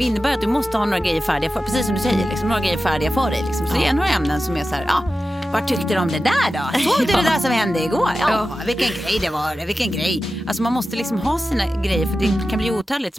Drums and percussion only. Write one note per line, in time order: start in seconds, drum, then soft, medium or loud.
0.01 brush sweep soft
0.01 snare soft
0.01 hi-hat pedal soft
1.02 brush sweep soft
2.03 brush sweep soft
2.03 snare soft
2.03 hi-hat pedal soft
3.05 brush sweep soft
4.06 brush sweep soft
4.06 snare soft
4.06 hi-hat pedal soft
5.07 brush sweep soft
6.08 brush sweep soft
6.08 snare soft
6.08 hi-hat pedal soft
7.12 brush sweep soft
8.15 brush sweep soft
8.15 snare soft
8.15 hi-hat pedal soft
9.19 brush sweep soft
9.19 snare soft
10.22 brush sweep soft
10.22 snare soft
10.22 hi-hat pedal soft
11.23 brush sweep soft
11.23 snare soft
12.25 brush sweep soft
12.25 snare soft
12.25 hi-hat pedal soft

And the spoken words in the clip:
innebär att du måste ha några grejer färdiga, för, precis som du säger, liksom, några grejer färdiga för dig. Liksom. Så det är några ämnen som är så här, ja, vad tyckte du om det där då? Såg du det där som hände igår? Ja, vilken grej det var, vilken grej. Alltså man måste liksom ha sina grejer för det kan bli otäligt.